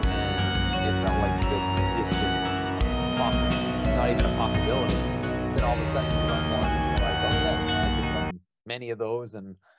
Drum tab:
CC |----------------|----------------|x---------------|
SD |------------o---|----o-------o---|----------------|
T2 |--o-----o-o-----|----------o-----|----------o-----|
FT |o--o--o---o-o---|o--o--o---o-o---|o--o--o---o--o--|
BD |o-------o-------|o-------o-------|o-------o-------|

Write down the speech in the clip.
And it felt like this distant, possible, not even a possibility. Then all of a sudden you run one and you're like, oh, yeah, you know, I could run many of those and